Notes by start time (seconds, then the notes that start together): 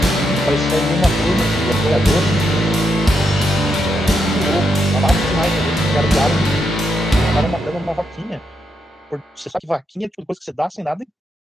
Already playing: C2
0.02 D3 A3 D4, kick, snare, ride
0.36 D3 A3 D4, ride
0.52 D2
0.70 ride
1.04 A1 A2 E3 A3, kick, ride
1.38 A2 E3 A3, ride
1.54 E2
1.72 G1 A2 E3 A3, ride
2.06 A2 E3 A3, kick, snare, ride
2.40 A2 E3 A3, ride
2.56 A1
2.74 ride
3.07 G1 G2 D3 G3, kick, crash
3.41 G2 D3 G3, ride
3.57 D2
3.73 E1 G2 D3 G3, ride
4.07 G2 D3 G3, kick, snare, ride
4.41 G2 D3 G3, ride
4.58 G1
4.75 ride
5.08 A1 A2 E3 A3, kick, ride
5.43 A2 E3 A3, ride
5.60 E2
5.76 G1 A2 E3 A3, ride
6.11 A2 E3 A3, kick, snare, ride
6.45 A2 E3 A3, ride
6.61 A1
6.79 ride
7.12 A1 A2 E3 A3, kick, floor tom, crash